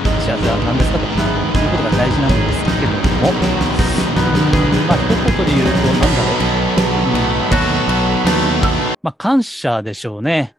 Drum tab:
CC |--------------------------------|--------------------------------|x---x---x---x---x---x---x---x---|
SD |o---o---o---o---o---o---o---o---|o-o-o-o-o-o-o-o-o-o-o-o-o-oooooo|--------o---------------o-------|
T2 |------------o-------o---o-----o-|------------o-------o---o-----o-|--------------------------------|
FT |o---o-o-o-------o-----o---o-o---|o---o-o-o-o-----o---o-o---o-o---|--------------------------------|
BD |o-------o-------o-------o-------|o-------o-------o-------o-------|o---------------o-----------o---|